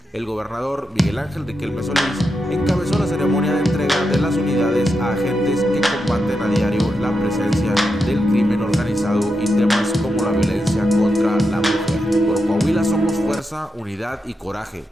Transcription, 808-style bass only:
0, 0, Header, 1, 2, 480
1, 0, Start_track
1, 0, Tempo, 483871
1, 986, Time_signature, 4, 2, 24, 8
1, 13288, End_track
2, 0, Start_track
2, 0, Title_t, "808-style bass"
2, 0, Program_c, 0, 38
2, 986, Note_on_c, 0, 31, 111
2, 2147, Note_off_c, 0, 31, 0
2, 2186, Note_on_c, 0, 31, 108
2, 2547, Note_on_c, 0, 43, 95
2, 2562, Note_off_c, 0, 31, 0
2, 2661, Note_off_c, 0, 43, 0
2, 2667, Note_on_c, 0, 31, 101
2, 2897, Note_off_c, 0, 31, 0
2, 2907, Note_on_c, 0, 31, 116
2, 3368, Note_off_c, 0, 31, 0
2, 3627, Note_on_c, 0, 31, 101
2, 4088, Note_off_c, 0, 31, 0
2, 4106, Note_on_c, 0, 31, 102
2, 4798, Note_off_c, 0, 31, 0
2, 4827, Note_on_c, 0, 35, 114
2, 5987, Note_off_c, 0, 35, 0
2, 6027, Note_on_c, 0, 35, 104
2, 6487, Note_off_c, 0, 35, 0
2, 6508, Note_on_c, 0, 35, 96
2, 6737, Note_off_c, 0, 35, 0
2, 6747, Note_on_c, 0, 35, 113
2, 7438, Note_off_c, 0, 35, 0
2, 7467, Note_on_c, 0, 35, 109
2, 7826, Note_on_c, 0, 42, 95
2, 7841, Note_off_c, 0, 35, 0
2, 7940, Note_off_c, 0, 42, 0
2, 7946, Note_on_c, 0, 35, 107
2, 8638, Note_off_c, 0, 35, 0
2, 8667, Note_on_c, 0, 28, 113
2, 9827, Note_off_c, 0, 28, 0
2, 9867, Note_on_c, 0, 28, 106
2, 10226, Note_on_c, 0, 40, 100
2, 10241, Note_off_c, 0, 28, 0
2, 10340, Note_off_c, 0, 40, 0
2, 10347, Note_on_c, 0, 28, 96
2, 10577, Note_off_c, 0, 28, 0
2, 10587, Note_on_c, 0, 28, 110
2, 11047, Note_off_c, 0, 28, 0
2, 11307, Note_on_c, 0, 28, 103
2, 11768, Note_off_c, 0, 28, 0
2, 11787, Note_on_c, 0, 28, 101
2, 12478, Note_off_c, 0, 28, 0
2, 12507, Note_on_c, 0, 28, 113
2, 13288, Note_off_c, 0, 28, 0
2, 13288, End_track
0, 0, End_of_file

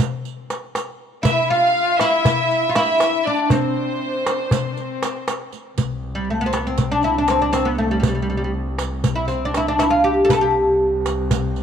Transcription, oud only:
0, 0, Header, 1, 2, 480
1, 0, Start_track
1, 0, Tempo, 502934
1, 1194, Time_signature, 9, 3, 24, 8
1, 11095, End_track
2, 0, Start_track
2, 0, Title_t, "Oud"
2, 0, Program_c, 0, 24
2, 1174, Note_on_c, 0, 64, 107
2, 1431, Note_off_c, 0, 64, 0
2, 1435, Note_on_c, 0, 65, 92
2, 1911, Note_off_c, 0, 65, 0
2, 1915, Note_on_c, 0, 64, 104
2, 2568, Note_off_c, 0, 64, 0
2, 2571, Note_on_c, 0, 65, 70
2, 2628, Note_off_c, 0, 65, 0
2, 2632, Note_on_c, 0, 64, 105
2, 3117, Note_off_c, 0, 64, 0
2, 3121, Note_on_c, 0, 62, 78
2, 3357, Note_on_c, 0, 60, 87
2, 3362, Note_off_c, 0, 62, 0
2, 4993, Note_off_c, 0, 60, 0
2, 5870, Note_on_c, 0, 55, 72
2, 6012, Note_off_c, 0, 55, 0
2, 6016, Note_on_c, 0, 57, 69
2, 6110, Note_off_c, 0, 57, 0
2, 6118, Note_on_c, 0, 59, 83
2, 6166, Note_on_c, 0, 60, 69
2, 6174, Note_off_c, 0, 59, 0
2, 6226, Note_off_c, 0, 60, 0
2, 6237, Note_on_c, 0, 59, 72
2, 6355, Note_off_c, 0, 59, 0
2, 6363, Note_on_c, 0, 60, 74
2, 6596, Note_off_c, 0, 60, 0
2, 6600, Note_on_c, 0, 62, 91
2, 6716, Note_off_c, 0, 62, 0
2, 6720, Note_on_c, 0, 64, 85
2, 6851, Note_off_c, 0, 64, 0
2, 6855, Note_on_c, 0, 62, 80
2, 6963, Note_off_c, 0, 62, 0
2, 6967, Note_on_c, 0, 60, 88
2, 7062, Note_off_c, 0, 60, 0
2, 7078, Note_on_c, 0, 62, 80
2, 7171, Note_off_c, 0, 62, 0
2, 7183, Note_on_c, 0, 60, 89
2, 7303, Note_on_c, 0, 59, 80
2, 7316, Note_off_c, 0, 60, 0
2, 7423, Note_off_c, 0, 59, 0
2, 7429, Note_on_c, 0, 57, 78
2, 7542, Note_off_c, 0, 57, 0
2, 7550, Note_on_c, 0, 55, 67
2, 7615, Note_off_c, 0, 55, 0
2, 7632, Note_on_c, 0, 55, 58
2, 7692, Note_off_c, 0, 55, 0
2, 7710, Note_on_c, 0, 55, 60
2, 7764, Note_off_c, 0, 55, 0
2, 7776, Note_on_c, 0, 55, 51
2, 7835, Note_off_c, 0, 55, 0
2, 7849, Note_on_c, 0, 55, 58
2, 7907, Note_off_c, 0, 55, 0
2, 7919, Note_on_c, 0, 55, 50
2, 7978, Note_off_c, 0, 55, 0
2, 7992, Note_on_c, 0, 55, 51
2, 8045, Note_off_c, 0, 55, 0
2, 8056, Note_on_c, 0, 55, 45
2, 8118, Note_off_c, 0, 55, 0
2, 8738, Note_on_c, 0, 64, 74
2, 8851, Note_off_c, 0, 64, 0
2, 8855, Note_on_c, 0, 60, 78
2, 9018, Note_off_c, 0, 60, 0
2, 9021, Note_on_c, 0, 62, 75
2, 9132, Note_off_c, 0, 62, 0
2, 9135, Note_on_c, 0, 64, 86
2, 9238, Note_off_c, 0, 64, 0
2, 9242, Note_on_c, 0, 62, 88
2, 9344, Note_off_c, 0, 62, 0
2, 9348, Note_on_c, 0, 64, 89
2, 9449, Note_off_c, 0, 64, 0
2, 9453, Note_on_c, 0, 65, 85
2, 9579, Note_off_c, 0, 65, 0
2, 9583, Note_on_c, 0, 67, 89
2, 9775, Note_off_c, 0, 67, 0
2, 9779, Note_on_c, 0, 69, 98
2, 9822, Note_off_c, 0, 69, 0
2, 9833, Note_on_c, 0, 71, 79
2, 9859, Note_on_c, 0, 69, 90
2, 9872, Note_off_c, 0, 71, 0
2, 9934, Note_off_c, 0, 69, 0
2, 9938, Note_on_c, 0, 67, 91
2, 11033, Note_off_c, 0, 67, 0
2, 11095, End_track
0, 0, End_of_file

